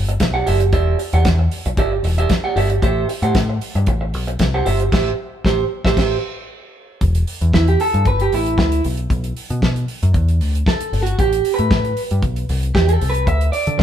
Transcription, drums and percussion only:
0.09 closed hi-hat soft
0.20 kick loud
0.20 snare loud
0.20 closed hi-hat medium
0.47 open hi-hat medium
0.60 closed hi-hat soft
0.73 kick loud
0.73 closed hi-hat medium
0.99 open hi-hat medium
1.13 closed hi-hat soft
1.25 kick loud
1.25 snare loud
1.25 closed hi-hat medium
1.51 open hi-hat medium
1.65 closed hi-hat soft
1.77 kick loud
1.77 closed hi-hat medium
2.04 open hi-hat medium
2.18 closed hi-hat soft
2.29 kick loud
2.29 snare loud
2.29 closed hi-hat medium
2.57 open hi-hat medium
2.70 closed hi-hat soft
2.82 kick loud
2.82 closed hi-hat medium
3.09 open hi-hat medium
3.23 closed hi-hat soft
3.35 kick loud
3.35 snare loud
3.35 closed hi-hat medium
3.61 open hi-hat medium
3.75 closed hi-hat soft
3.86 kick loud
3.86 closed hi-hat soft
4.14 open hi-hat medium
4.28 closed hi-hat soft
4.39 kick loud
4.39 snare loud
4.39 closed hi-hat medium
4.66 open hi-hat medium
4.80 closed hi-hat soft
4.92 kick loud
4.92 snare loud
4.92 crash medium
5.45 kick loud
5.45 snare loud
5.85 kick loud
5.85 snare loud
5.97 kick medium
5.97 snare medium
5.97 crash medium
7.01 kick loud
7.01 closed hi-hat medium
7.15 closed hi-hat soft
7.27 open hi-hat medium
7.41 closed hi-hat soft
7.53 kick loud
7.53 snare loud
7.68 closed hi-hat soft
7.80 open hi-hat medium
7.94 closed hi-hat soft
8.05 kick loud
8.05 closed hi-hat soft
8.20 closed hi-hat soft
8.32 open hi-hat medium
8.46 closed hi-hat soft
8.58 kick loud
8.58 snare loud
8.72 closed hi-hat medium
8.84 open hi-hat medium
8.97 closed hi-hat soft
9.10 kick loud
9.10 closed hi-hat medium
9.24 closed hi-hat soft
9.37 open hi-hat medium
9.50 closed hi-hat soft
9.62 kick loud
9.62 snare loud
9.76 closed hi-hat soft
9.88 open hi-hat medium
10.03 closed hi-hat soft
10.14 kick loud
10.14 closed hi-hat medium
10.28 closed hi-hat soft
10.41 open hi-hat medium
10.55 closed hi-hat soft
10.66 kick loud
10.66 snare loud
10.80 closed hi-hat medium
10.93 open hi-hat medium
11.06 closed hi-hat medium
11.19 kick loud
11.19 closed hi-hat medium
11.32 closed hi-hat medium
11.45 open hi-hat medium
11.58 closed hi-hat soft
11.71 kick loud
11.71 snare loud
11.85 closed hi-hat soft
11.97 open hi-hat medium
12.11 closed hi-hat soft
12.22 kick loud
12.22 closed hi-hat soft
12.36 closed hi-hat soft
12.49 open hi-hat medium
12.63 closed hi-hat soft
12.75 kick loud
12.75 snare loud
12.89 closed hi-hat medium
13.01 open hi-hat medium
13.14 closed hi-hat soft
13.27 kick loud
13.27 closed hi-hat medium
13.41 closed hi-hat soft
13.53 open hi-hat medium
13.67 closed hi-hat soft
13.79 kick loud
13.79 snare loud

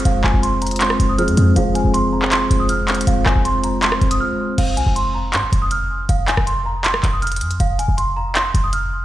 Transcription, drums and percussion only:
0.05 closed hi-hat medium
0.24 clap loud
0.43 closed hi-hat medium
0.62 closed hi-hat medium
0.62 open hi-hat medium
0.67 closed hi-hat medium
0.71 closed hi-hat medium
0.76 closed hi-hat medium
0.81 clap loud
0.81 closed hi-hat medium
0.90 cross-stick loud
1.00 closed hi-hat medium
1.18 closed hi-hat medium
1.28 closed hi-hat medium
1.37 closed hi-hat loud
1.56 closed hi-hat medium
1.75 closed hi-hat medium
1.94 closed hi-hat medium
2.22 clap medium
2.32 clap loud
2.32 closed hi-hat medium
2.51 closed hi-hat medium
2.69 closed hi-hat medium
2.88 clap loud
2.88 closed hi-hat medium
2.95 closed hi-hat medium
3.01 closed hi-hat medium
3.07 closed hi-hat medium
3.26 cross-stick medium
3.26 clap loud
3.45 closed hi-hat medium
3.64 closed hi-hat medium
3.83 clap loud
3.83 closed hi-hat medium
3.92 cross-stick loud
4.01 closed hi-hat soft
4.11 closed hi-hat medium
4.58 closed hi-hat medium
4.58 crash loud
4.77 closed hi-hat medium
4.96 closed hi-hat medium
5.33 clap loud
5.33 closed hi-hat medium
5.53 closed hi-hat medium
5.71 closed hi-hat medium
6.09 closed hi-hat medium
6.28 clap loud
6.28 closed hi-hat medium
6.37 cross-stick loud
6.47 closed hi-hat medium
6.84 clap loud
6.84 closed hi-hat medium
6.94 cross-stick loud
7.03 clap medium
7.03 closed hi-hat medium
7.22 closed hi-hat soft
7.27 closed hi-hat medium
7.32 closed hi-hat medium
7.36 closed hi-hat medium
7.41 closed hi-hat medium
7.41 open hi-hat medium
7.51 closed hi-hat soft
7.60 closed hi-hat medium
7.79 closed hi-hat medium
7.98 closed hi-hat medium
8.35 clap loud
8.35 closed hi-hat medium
8.55 closed hi-hat medium
8.73 closed hi-hat medium

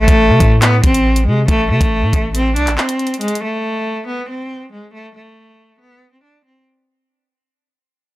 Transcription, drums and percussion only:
0.08 kick medium
0.08 closed hi-hat medium
0.40 kick loud
0.40 closed hi-hat medium
0.62 clap loud
0.62 closed hi-hat medium
0.84 kick medium
0.84 closed hi-hat medium
0.94 closed hi-hat medium
1.16 closed hi-hat medium
1.48 kick loud
1.48 closed hi-hat medium
1.81 kick medium
1.81 closed hi-hat medium
2.13 kick loud
2.13 closed hi-hat medium
2.35 closed hi-hat medium
2.56 closed hi-hat medium
2.67 clap medium
2.67 closed hi-hat medium
2.78 clap loud
2.89 closed hi-hat medium
2.99 closed hi-hat soft
3.07 closed hi-hat soft
3.14 closed hi-hat medium
3.21 closed hi-hat medium
3.28 closed hi-hat medium
3.35 closed hi-hat medium

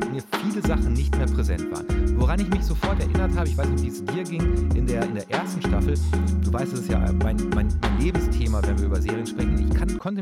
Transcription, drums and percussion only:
0.02 cross-stick loud
0.02 shaker medium
0.19 shaker medium
0.33 cross-stick loud
0.33 clap loud
0.33 shaker medium
0.50 shaker medium
0.64 kick loud
0.64 cross-stick loud
0.64 shaker medium
0.82 shaker medium
0.96 open hi-hat medium
0.96 shaker medium
1.13 cross-stick medium
1.13 shaker medium
1.27 shaker medium
1.44 shaker medium
1.58 shaker medium
1.75 shaker loud
1.89 kick medium
1.89 shaker medium
2.07 shaker soft
2.21 kick medium
2.21 shaker medium
2.38 shaker loud
2.52 kick medium
2.52 cross-stick loud
2.52 shaker medium
2.70 shaker medium
2.83 kick loud
2.83 cross-stick loud
2.83 clap loud
2.83 shaker medium
3.00 shaker medium
3.15 kick loud
3.15 cross-stick loud
3.15 shaker medium
3.32 shaker medium
3.46 open hi-hat medium
3.46 shaker medium
3.63 cross-stick medium
3.63 shaker medium
3.77 shaker medium
3.95 shaker medium
4.08 cross-stick loud
4.08 shaker medium
4.25 shaker loud
4.39 kick medium
4.39 shaker medium
4.57 shaker medium
4.71 kick medium
4.71 shaker medium
4.88 shaker loud
5.02 cross-stick loud
5.02 shaker medium
5.20 shaker medium
5.33 cross-stick loud
5.33 clap loud
5.33 shaker medium
5.50 shaker medium
5.64 kick loud
5.64 cross-stick loud
5.64 shaker medium
5.81 shaker medium
5.95 open hi-hat medium
5.95 shaker medium
6.13 cross-stick medium
6.13 shaker medium
6.27 shaker medium
6.44 shaker medium
6.58 shaker medium
6.76 shaker medium
6.89 kick medium
6.89 shaker medium
7.07 shaker soft
7.21 kick medium
7.21 cross-stick medium
7.21 shaker medium
7.38 shaker loud
7.52 kick medium
7.52 cross-stick loud
7.52 shaker medium
7.70 shaker medium
7.84 cross-stick loud
7.84 clap loud
7.84 shaker medium
8.01 shaker medium
8.15 kick loud
8.15 cross-stick loud
8.15 shaker medium
8.32 shaker medium
8.46 open hi-hat medium
8.46 shaker medium
8.63 cross-stick medium
8.63 shaker medium
8.77 shaker medium
8.95 shaker medium
9.09 cross-stick loud
9.09 shaker medium
9.26 shaker loud
9.40 kick medium
9.40 shaker medium
9.57 shaker medium
9.71 kick medium
9.71 shaker medium
9.89 shaker loud

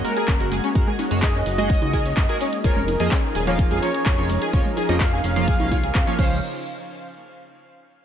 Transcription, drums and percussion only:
0.05 open hi-hat loud
0.05 ride medium
0.17 closed hi-hat medium
0.28 kick loud
0.28 clap loud
0.28 closed hi-hat medium
0.40 closed hi-hat soft
0.52 open hi-hat loud
0.52 ride medium
0.52 low conga medium
0.64 closed hi-hat medium
0.75 kick loud
0.75 closed hi-hat medium
0.87 low conga medium
0.99 open hi-hat loud
0.99 ride medium
0.99 high conga medium
1.11 closed hi-hat medium
1.22 kick loud
1.22 clap loud
1.22 closed hi-hat medium
1.46 open hi-hat medium
1.46 ride medium
1.58 closed hi-hat medium
1.70 kick loud
1.70 closed hi-hat medium
1.82 closed hi-hat soft
1.82 high conga medium
1.93 kick medium
1.93 open hi-hat loud
1.93 ride medium
1.93 high conga medium
2.05 closed hi-hat medium
2.17 kick loud
2.17 clap loud
2.17 closed hi-hat medium
2.29 closed hi-hat soft
2.41 open hi-hat medium
2.41 ride medium
2.53 closed hi-hat medium
2.64 kick loud
2.64 closed hi-hat medium
2.76 low conga medium
2.88 open hi-hat medium
2.88 ride medium
2.88 high conga medium
3.00 closed hi-hat medium
3.11 kick loud
3.11 clap loud
3.11 closed hi-hat medium
3.35 open hi-hat medium
3.35 ride medium
3.47 closed hi-hat medium
3.59 kick loud
3.59 closed hi-hat medium
3.71 closed hi-hat soft
3.71 low conga medium
3.82 open hi-hat loud
3.82 ride medium
3.94 closed hi-hat medium
4.06 kick loud
4.06 clap loud
4.06 closed hi-hat medium
4.18 closed hi-hat soft
4.30 open hi-hat medium
4.30 ride medium
4.30 low conga medium
4.42 closed hi-hat medium
4.53 kick loud
4.53 closed hi-hat medium
4.65 low conga medium
4.77 open hi-hat loud
4.77 ride medium
4.77 high conga medium
4.89 closed hi-hat medium
5.00 kick loud
5.00 clap loud
5.00 closed hi-hat medium
5.24 open hi-hat medium
5.24 ride medium
5.36 closed hi-hat medium
5.48 kick loud
5.48 closed hi-hat medium
5.60 closed hi-hat soft
5.60 high conga loud
5.71 kick medium
5.71 open hi-hat loud
5.71 ride medium
5.71 high conga medium
5.83 closed hi-hat medium
5.95 kick loud
5.95 clap loud
5.95 closed hi-hat medium
6.07 closed hi-hat soft
6.19 kick loud
6.19 crash medium

